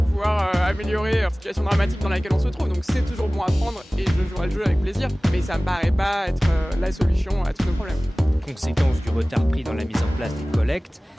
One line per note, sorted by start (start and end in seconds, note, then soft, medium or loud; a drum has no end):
0.00 0.16 D#2 loud
0.24 0.45 D#2 loud
0.24 closed hi-hat medium
0.39 closed hi-hat medium
0.54 0.75 D#2 loud
0.54 kick loud
0.54 snare loud
0.54 closed hi-hat medium
0.83 1.25 D2 medium
0.83 closed hi-hat medium
0.98 closed hi-hat soft
1.13 kick loud
1.13 closed hi-hat medium
1.42 closed hi-hat medium
1.57 1.67 D2 loud
1.57 closed hi-hat medium
1.71 1.92 D2 loud
1.71 kick loud
1.71 snare loud
1.71 closed hi-hat medium
2.01 2.21 D2 medium
2.01 closed hi-hat medium
2.16 closed hi-hat medium
2.31 2.51 D2 loud
2.31 kick loud
2.31 closed hi-hat medium
2.60 2.80 D2 loud
2.60 closed hi-hat medium
2.74 closed hi-hat medium
2.89 3.10 D2 loud
2.89 kick loud
2.89 snare loud
2.89 closed hi-hat medium
3.19 3.39 D2 loud
3.19 closed hi-hat medium
3.33 closed hi-hat soft
3.48 3.69 G1 loud
3.48 kick loud
3.48 closed hi-hat medium
3.48 crash medium
3.77 closed hi-hat medium
3.92 4.02 G1 medium
3.92 closed hi-hat medium
4.07 4.27 G1 medium
4.07 kick loud
4.07 snare loud
4.07 closed hi-hat medium
4.36 4.57 G1 loud
4.36 closed hi-hat medium
4.51 closed hi-hat medium
4.66 4.86 G1 loud
4.66 kick loud
4.66 closed hi-hat medium
4.95 5.16 G1 loud
4.95 closed hi-hat medium
5.09 closed hi-hat medium
5.24 5.45 G1 loud
5.24 kick loud
5.24 snare loud
5.24 closed hi-hat medium
5.54 5.74 G1 loud
5.54 closed hi-hat medium
5.69 closed hi-hat soft
5.83 6.04 F1 loud
5.83 kick loud
5.83 closed hi-hat medium
6.13 closed hi-hat medium
6.27 6.38 F1 loud
6.27 closed hi-hat medium
6.42 6.63 F1 loud
6.42 kick loud
6.42 snare loud
6.42 closed hi-hat medium
6.72 6.92 F1 medium
6.72 closed hi-hat medium
6.86 closed hi-hat medium
7.01 7.22 F1 loud
7.01 kick loud
7.01 closed hi-hat medium
7.30 7.51 F1 loud
7.30 closed hi-hat medium
7.45 closed hi-hat medium
7.60 7.80 F1 loud
7.60 kick loud
7.60 snare loud
7.60 closed hi-hat medium
7.89 8.10 F1 loud
7.89 open hi-hat medium
8.04 closed hi-hat soft
8.19 8.39 D#2 loud
8.19 kick loud
8.19 closed hi-hat medium
8.48 closed hi-hat medium
8.63 8.73 D#2 loud
8.63 closed hi-hat medium
8.77 8.98 D#2 loud
8.77 kick loud
8.77 snare loud
8.77 closed hi-hat medium
9.07 9.27 D#2 loud
9.07 closed hi-hat medium
9.21 closed hi-hat medium
9.36 9.57 D#2 loud
9.36 kick loud
9.36 closed hi-hat medium
9.66 9.86 D#2 loud
9.66 closed hi-hat medium
9.80 closed hi-hat medium
9.95 10.16 D#2 loud
9.95 kick loud
9.95 snare loud
9.95 clap medium
9.95 closed hi-hat medium
10.24 10.66 D2 loud
10.24 open hi-hat medium
10.39 closed hi-hat soft
10.54 kick loud
10.54 closed hi-hat medium